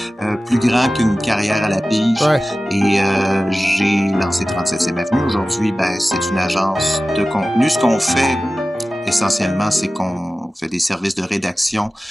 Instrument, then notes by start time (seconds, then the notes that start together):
upright piano
Already playing: D5
0.18 A#2
0.51 C2 C3
0.83 D#2 D#3 C5
1.17 D2 D3 D5
1.50 D#3 D#5
1.68 D5
1.83 G3 A#3 A#4 D#5
2.01 F5
2.16 A#2 G5
2.34 D#5
2.49 G3 A#3 A#4 D#5
2.66 F5
2.81 C3 G5
2.99 G#5
3.14 G3 C4 A#4 G5
3.30 E5
3.47 G2
3.64 F5
3.80 G3 C4 A#4 G5
3.97 E5
4.13 F1 F2 F5
4.46 C1 C2 D#5
4.80 F3 C4 A4
4.96 D5
5.12 F1 F2 C5
5.30 A#4
5.46 A#2
5.79 F3 D4 G#4
6.11 F2 C5
6.43 F3 D4 G#4 D5
6.75 D#2 D#5
6.93 D5
7.09 D#3 D#4 G4 D#5
7.26 F5
7.42 A#2 G5
7.60 D#5
7.75 D#3 D#4 G4 D#5
7.93 F5
8.07 F2 G5
8.23 A5
8.42 D#3 C4 F4
8.57 D5
8.74 A#2
8.91 D#5
9.07 G#3 A#3 F4 F5
9.25 D5
9.41 D#3 D#5
9.74 G3 A#3 D#4
10.07 A#2